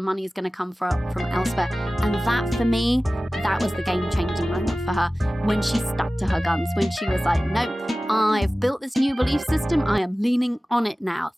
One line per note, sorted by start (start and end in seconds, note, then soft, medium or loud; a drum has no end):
0.90 1.95 A#1 medium
0.90 1.12 G#3 medium
0.90 1.13 C4 medium
0.90 1.13 D4 medium
0.90 kick loud
0.90 closed hi-hat medium
1.17 1.61 G#3 medium
1.17 1.62 C4 medium
1.17 1.62 F4 medium
1.17 1.32 F5 medium
1.17 closed hi-hat medium
1.34 1.46 C#5 medium
1.45 1.59 A#4 medium
1.45 snare loud
1.45 closed hi-hat medium
1.60 1.72 C#5 medium
1.70 2.59 G#3 medium
1.70 2.59 C4 medium
1.70 2.59 F4 medium
1.70 1.85 A#4 medium
1.70 closed hi-hat medium
1.87 1.99 G#4 medium
1.98 2.48 A#1 medium
1.98 2.14 F4 medium
1.98 kick medium
1.98 closed hi-hat medium
2.14 2.26 G#4 medium
2.25 2.52 F4 medium
2.25 closed hi-hat medium
2.51 3.06 A#1 medium
2.51 2.79 F4 medium
2.51 kick medium
2.51 snare medium
2.51 closed hi-hat medium
2.79 closed hi-hat medium
3.05 4.09 F1 medium
3.05 3.27 G3 medium
3.05 3.28 A3 medium
3.05 3.28 D#4 medium
3.05 kick medium
3.05 closed hi-hat medium
3.32 3.76 G3 medium
3.32 3.76 A3 medium
3.32 3.77 D#4 medium
3.32 3.47 F5 medium
3.32 closed hi-hat medium
3.48 3.60 C#5 medium
3.60 3.74 G#4 medium
3.60 snare loud
3.60 closed hi-hat medium
3.74 3.87 C#5 medium
3.86 4.74 G3 medium
3.86 4.74 A3 medium
3.86 4.74 D#4 medium
3.86 4.00 G#4 medium
3.86 closed hi-hat medium
4.02 4.15 G#4 medium
4.13 4.63 F1 medium
4.13 4.29 F4 medium
4.13 kick medium
4.13 closed hi-hat medium
4.29 4.41 G#4 medium
4.41 4.67 F4 medium
4.41 closed hi-hat medium
4.55 snare soft
4.67 5.16 F1 medium
4.67 4.94 F4 medium
4.67 kick medium
4.67 snare medium
4.67 closed hi-hat medium
4.94 closed hi-hat medium
5.20 6.24 A#1 medium
5.20 6.08 G#3 medium
5.20 6.08 C4 medium
5.20 6.08 D4 medium
5.20 kick loud
5.20 closed hi-hat medium
5.50 6.26 A#4 medium
5.74 snare loud
5.74 closed hi-hat medium
6.27 6.90 F2 medium
6.27 6.42 C#5 medium
6.27 kick medium
6.27 closed hi-hat medium
6.45 6.95 F5 medium
6.81 snare loud
6.81 closed hi-hat medium
6.94 7.09 F5 medium
6.94 muted fingered electric bass stroke soft
7.07 7.32 A#1 medium
7.07 7.29 G#3 medium
7.07 7.30 C4 medium
7.07 7.30 D4 medium
7.07 7.61 C#5 medium
7.07 kick medium
7.34 7.59 D#2 medium
7.34 8.22 G3 medium
7.34 8.22 C#4 medium
7.34 8.22 F4 medium
7.34 kick loud
7.34 closed hi-hat medium
7.63 7.88 A#4 medium
7.88 8.41 D#4 medium
7.88 snare loud
7.88 closed hi-hat medium
8.03 snare soft
8.29 snare soft
8.42 8.66 G2 medium
8.42 kick medium
8.42 closed hi-hat medium
8.95 9.20 G5 medium
8.95 snare loud
8.95 closed hi-hat medium
9.08 muted fingered electric bass stroke soft
9.21 9.34 D#2 medium
9.21 9.43 G3 medium
9.21 9.43 C#4 medium
9.21 9.44 F4 medium
9.21 9.46 C5 medium
9.21 kick medium
9.48 9.98 A#1 medium
9.48 9.98 G#3 medium
9.48 9.98 C4 medium
9.48 9.98 D4 medium
9.48 kick medium
9.48 closed hi-hat medium